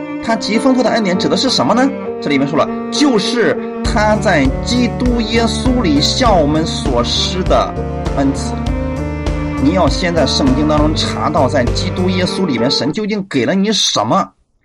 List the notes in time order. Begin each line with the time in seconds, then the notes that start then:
Already playing: D#3 D4 D#4 F4 C5
0.19 D4
0.23 C4 D4 D#4 C5
0.54 D4 D#4 A4
0.85 A#3 D4 D#4 F4
1.14 G2 A3 G4 A4
1.21 A#3
1.46 G3
1.75 A#3 G4 C5
2.05 A#3 G4 A#4
2.35 A#3 G4 A4
2.65 A#3 G4 A4
2.95 A#3 G4 A4
3.25 A#3 G4 A4
3.54 A#3 G4 A#4
3.85 D2 D3 A3 D4 F#4 A4, kick, closed hi-hat
4.15 D2 G3 D4 F#4 A4, closed hi-hat
4.45 D2 F#3 D4 F#4 C5, kick, closed hi-hat
4.74 D2 D4 F#4 A4, closed hi-hat
5.06 A3 D4 F#4 A4, kick, closed hi-hat
5.35 D2 D4 F#4 A4, closed hi-hat
5.65 D2 D4 F#4 C5, kick, closed hi-hat
5.95 C2 D4 F#4 C5, closed hi-hat
6.26 D2 D3 A#3 C4 D4 A#4, kick, closed hi-hat
6.55 D2 C4 D4 A#4, closed hi-hat
6.86 D2 C4 D4 F4, kick, snare, clap, closed hi-hat
7.16 D2 G3 C4 D4 G4, closed hi-hat
7.46 F3 C4 D4 G4, kick, closed hi-hat
7.76 D2 C4 D4 A#4, closed hi-hat
8.05 D2 C4 D4 A4, kick, snare, clap, closed hi-hat
8.36 D2 A#3 C4 D4 C5, closed hi-hat
8.66 D#2 D#3 C4 D4 D#4 C5, kick, closed hi-hat
8.96 D#2 D4 D#4 A4, closed hi-hat
9.26 D#2 D4 D#4 C5, kick, snare, clap, closed hi-hat
9.57 D#2 D4 D#4 C5, closed hi-hat
9.87 C4 D4 D#4 C5, kick, closed hi-hat
10.17 D#2 A#3 D4 D#4 A4, closed hi-hat
10.46 D#2 D4 D#4 D#5, kick, snare, clap, closed hi-hat
10.77 G1 G2 A#2 A3 G4 A4, kick, snare, closed hi-hat
11.07 closed hi-hat
11.37 G1 G3 A#3 G4 A4, closed hi-hat
11.67 G1 A#3 G4 C5, kick, snare, clap, closed hi-hat
11.97 G1 A#3 G4 C5, closed hi-hat
12.27 A#3 G4 A4
12.57 A#3 G4 A4
12.87 A#3 G4 A4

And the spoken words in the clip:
他极丰富的恩典指的是什么呢？这里面说了，就是他在基督耶稣里向我们所施的恩赐。你要先在圣经当中查到，在基督耶稣里面，神究竟给了你什么，